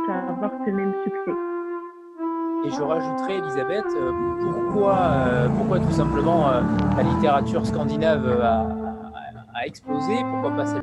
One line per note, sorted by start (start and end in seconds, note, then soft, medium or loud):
0.00 0.12 E4 loud
0.13 0.20 C4 medium
0.21 0.27 C4 medium
0.29 0.35 C4 medium
0.35 0.42 C4 medium
0.43 0.50 C4 medium
0.51 0.57 C4 medium
0.59 0.65 C4 medium
0.71 1.30 G4 loud
1.28 1.86 F4 medium
2.14 2.67 E4 medium
2.71 2.78 C4 medium
2.77 2.86 D4 medium
2.84 3.30 C4 medium
3.28 3.87 G4 loud
3.85 4.73 F4 medium
4.72 5.31 C4 medium
5.29 5.88 A3 medium
5.87 6.46 E4 medium
6.44 7.03 D4 medium
7.02 7.29 E4 medium
7.30 9.26 A3 medium
9.85 10.80 A2 medium
9.85 10.39 C4 medium
9.85 10.45 C5 medium
10.43 10.80 D4 medium
10.43 10.80 D5 medium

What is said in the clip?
peut avoir ce même succès? Et je rajouterais, Elisabeth, euh, pourquoi, pourquoi tout simplement la littérature scandinave a, explosé, pourquoi pas celle